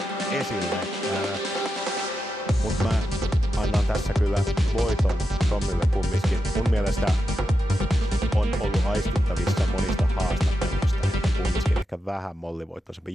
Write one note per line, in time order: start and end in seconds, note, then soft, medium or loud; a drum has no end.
0.00 2.50 A3 medium
0.00 2.51 C5 medium
0.00 riser medium
0.09 0.16 G3 medium
0.09 closed hi-hat soft
0.20 0.27 G3 medium
0.20 0.23 G3 medium
0.20 snare medium
0.20 open hi-hat loud
0.30 0.35 G3 loud
0.30 0.37 D4 medium
0.30 closed hi-hat soft
0.41 0.43 G3 loud
0.41 0.48 G4 loud
0.41 kick loud
0.41 snare medium
0.41 closed hi-hat loud
0.41 high bongo soft
0.51 0.58 G3 medium
0.51 closed hi-hat soft
0.61 0.69 G3 medium
0.61 0.64 G3 medium
0.61 snare medium
0.61 open hi-hat loud
0.72 0.76 G3 loud
0.72 0.79 D4 loud
0.72 closed hi-hat soft
0.72 high bongo medium
0.82 0.85 G3 loud
0.82 0.89 G4 loud
0.82 kick loud
0.82 snare medium
0.82 closed hi-hat loud
0.93 1.00 G3 medium
0.93 snare medium
0.93 closed hi-hat soft
1.03 1.06 G3 loud
1.03 1.10 G4 loud
1.03 snare loud
1.03 open hi-hat loud
1.14 1.21 G3 medium
1.14 snare medium
1.14 closed hi-hat soft
1.14 high bongo soft
1.24 1.27 G3 loud
1.24 1.31 G4 loud
1.24 kick loud
1.24 snare loud
1.24 closed hi-hat loud
1.34 1.41 G3 medium
1.34 snare medium
1.34 closed hi-hat soft
1.45 1.48 G3 loud
1.45 1.52 G4 loud
1.45 snare loud
1.45 open hi-hat loud
1.55 1.62 G3 medium
1.55 snare medium
1.55 closed hi-hat soft
1.55 high bongo soft
1.66 1.68 G3 loud
1.66 1.73 G4 loud
1.66 kick loud
1.66 snare loud
1.66 closed hi-hat medium
1.76 1.83 G3 medium
1.76 snare loud
1.76 closed hi-hat soft
1.86 1.89 G3 loud
1.86 1.94 G4 loud
1.86 snare loud
1.86 open hi-hat loud
1.86 high bongo medium
1.97 2.04 G3 medium
1.97 snare loud
1.97 closed hi-hat soft
2.49 11.82 G3 medium
2.49 2.52 G3 loud
2.49 5.84 G4 medium
2.49 kick loud
2.49 closed hi-hat medium
2.49 crash loud
2.49 high bongo soft
2.49 impact medium
2.59 closed hi-hat soft
2.70 2.76 G1 loud
2.70 2.73 G3 medium
2.70 open hi-hat loud
2.80 2.87 G2 medium
2.80 2.85 G3 loud
2.80 closed hi-hat soft
2.80 high bongo medium
2.91 2.95 G3 medium
2.91 kick loud
2.91 snare loud
2.91 closed hi-hat loud
3.01 3.06 A3 medium
3.01 closed hi-hat soft
3.11 3.18 G1 loud
3.11 3.16 G3 medium
3.11 open hi-hat loud
3.22 3.28 G1 medium
3.22 3.26 A3 loud
3.22 high bongo soft
3.32 3.37 G3 medium
3.32 kick loud
3.32 closed hi-hat loud
3.43 3.45 A#3 medium
3.43 closed hi-hat soft
3.53 3.60 F1 medium
3.53 3.56 G3 medium
3.53 open hi-hat loud
3.64 3.70 G1 medium
3.64 3.70 G3 medium
3.64 closed hi-hat soft
3.64 high bongo soft
3.74 3.77 A3 medium
3.74 kick loud
3.74 snare loud
3.74 closed hi-hat loud
3.84 closed hi-hat soft
3.95 4.01 G1 medium
3.95 3.99 G3 medium
3.95 open hi-hat loud
3.95 high bongo medium
4.05 4.12 G1 medium
4.05 closed hi-hat soft
4.16 4.18 G3 loud
4.16 kick loud
4.16 closed hi-hat medium
4.26 closed hi-hat soft
4.36 4.43 G2 medium
4.36 4.39 G3 medium
4.36 open hi-hat loud
4.36 high bongo soft
4.47 4.53 G1 medium
4.47 4.51 G3 loud
4.47 closed hi-hat soft
4.57 4.62 G3 medium
4.57 kick loud
4.57 snare loud
4.57 closed hi-hat loud
4.68 4.72 A3 medium
4.68 closed hi-hat soft
4.78 4.85 A#1 loud
4.78 4.83 G3 medium
4.78 open hi-hat loud
4.78 high bongo soft
4.89 4.95 A#1 medium
4.89 4.93 A3 loud
4.89 closed hi-hat soft
4.99 5.04 G3 medium
4.99 kick loud
4.99 closed hi-hat medium
5.09 5.12 A#3 medium
5.09 closed hi-hat soft
5.09 high bongo medium
5.20 5.26 G1 medium
5.20 5.23 G3 medium
5.20 open hi-hat loud
5.30 5.37 G1 medium
5.30 5.37 G3 medium
5.30 closed hi-hat soft
5.41 5.43 A3 medium
5.41 kick loud
5.41 snare loud
5.41 closed hi-hat medium
5.51 closed hi-hat soft
5.51 high bongo soft
5.61 5.68 G1 medium
5.61 5.66 G3 medium
5.61 open hi-hat loud
5.72 5.78 G1 medium
5.72 closed hi-hat soft
5.82 5.85 G3 loud
5.82 9.18 A#4 medium
5.82 kick loud
5.82 closed hi-hat medium
5.93 closed hi-hat soft
5.93 high bongo soft
6.03 6.09 G1 medium
6.03 6.06 G3 medium
6.03 open hi-hat loud
6.14 6.20 G2 medium
6.14 6.18 G3 loud
6.14 closed hi-hat soft
6.24 6.29 G3 medium
6.24 kick loud
6.24 snare loud
6.24 closed hi-hat medium
6.24 high bongo medium
6.34 6.39 A3 medium
6.34 closed hi-hat soft
6.45 6.51 G1 medium
6.45 6.49 G3 medium
6.45 open hi-hat loud
6.55 6.62 G1 medium
6.55 6.60 A3 loud
6.55 closed hi-hat soft
6.66 6.70 G3 medium
6.66 kick loud
6.66 closed hi-hat medium
6.66 high bongo soft
6.76 6.79 A#3 medium
6.76 closed hi-hat soft
6.86 6.93 F1 loud
6.86 6.89 G3 medium
6.86 open hi-hat loud
6.97 7.03 G1 medium
6.97 7.04 G3 medium
6.97 closed hi-hat soft
7.07 7.10 A3 medium
7.07 kick loud
7.07 snare loud
7.07 closed hi-hat medium
7.07 high bongo soft
7.18 closed hi-hat soft
7.28 7.34 G1 medium
7.28 7.33 G3 medium
7.28 open hi-hat loud
7.39 7.45 G1 medium
7.39 closed hi-hat soft
7.39 high bongo medium
7.49 7.52 G3 loud
7.49 kick loud
7.49 closed hi-hat medium
7.59 closed hi-hat soft
7.70 7.76 G2 loud
7.70 7.73 G3 medium
7.70 open hi-hat loud
7.80 7.87 G1 medium
7.80 7.85 G3 loud
7.80 closed hi-hat soft
7.80 high bongo soft
7.91 7.95 G3 medium
7.91 kick loud
7.91 snare loud
7.91 closed hi-hat medium
8.01 8.06 A3 medium
8.01 snare soft
8.01 closed hi-hat soft
8.11 8.18 A#1 loud
8.11 8.16 G3 medium
8.11 open hi-hat loud
8.22 8.28 A#1 medium
8.22 8.26 A3 loud
8.22 closed hi-hat soft
8.22 high bongo soft
8.32 8.37 G3 medium
8.32 kick loud
8.32 closed hi-hat medium
8.43 8.55 A#3 medium
8.43 closed hi-hat soft
8.53 8.59 G1 loud
8.53 8.60 G3 medium
8.53 open hi-hat loud
8.53 high bongo medium
8.64 8.70 G1 medium
8.64 8.68 G3 medium
8.64 closed hi-hat soft
8.74 8.81 F3 medium
8.74 kick loud
8.74 snare loud
8.74 closed hi-hat medium
8.84 closed hi-hat soft
8.95 9.01 G1 medium
8.95 8.98 A3 medium
8.95 open hi-hat loud
8.95 high bongo soft
9.05 9.12 G1 medium
9.05 9.10 A3 medium
9.16 9.18 G3 loud
9.16 11.82 G4 medium
9.16 kick loud
9.16 closed hi-hat medium
9.16 ride medium
9.16 high bongo soft
9.26 closed hi-hat soft
9.36 9.43 G1 medium
9.36 open hi-hat loud
9.36 ride medium
9.47 9.53 G2 medium
9.47 9.51 G3 loud
9.47 high bongo medium
9.57 9.62 G3 medium
9.57 kick loud
9.57 snare loud
9.57 closed hi-hat medium
9.57 ride medium
9.68 9.72 A3 medium
9.68 closed hi-hat soft
9.78 9.84 G1 loud
9.78 9.83 G3 medium
9.78 open hi-hat loud
9.78 ride medium
9.89 9.95 G1 medium
9.89 9.93 A3 loud
9.89 closed hi-hat soft
9.89 high bongo soft
9.99 10.04 G3 medium
9.99 kick loud
9.99 closed hi-hat medium
9.99 ride medium
10.09 10.12 A#3 medium
10.09 closed hi-hat soft
10.20 10.26 F1 loud
10.20 10.23 G3 medium
10.20 open hi-hat loud
10.20 ride medium
10.30 10.37 G1 medium
10.30 10.37 G3 medium
10.30 high bongo soft
10.41 10.43 A3 medium
10.41 kick loud
10.41 snare loud
10.41 closed hi-hat medium
10.41 ride medium
10.51 10.54 G3 medium
10.51 closed hi-hat soft
10.61 10.68 G1 medium
10.61 10.66 G3 medium
10.61 open hi-hat loud
10.61 ride medium
10.61 high bongo medium
10.72 10.78 G1 medium
10.82 10.85 G3 loud
10.82 kick loud
10.82 closed hi-hat medium
10.82 ride medium
10.93 closed hi-hat soft
11.03 11.09 G2 medium
11.03 open hi-hat loud
11.03 ride medium
11.03 high bongo soft
11.14 11.20 G1 medium
11.14 11.18 G3 loud
11.14 closed hi-hat soft
11.24 11.29 G3 medium
11.24 kick loud
11.24 snare loud
11.24 closed hi-hat medium
11.24 ride medium
11.34 11.39 A3 medium
11.34 closed hi-hat soft
11.45 11.51 A#1 loud
11.45 11.49 G3 medium
11.45 open hi-hat loud
11.45 ride medium
11.45 high bongo soft
11.55 11.62 A#1 medium
11.55 11.60 A3 loud
11.66 11.70 G3 medium
11.66 kick loud
11.66 closed hi-hat medium
11.66 ride medium
11.76 11.79 A#3 medium
11.76 closed hi-hat soft
11.76 high bongo medium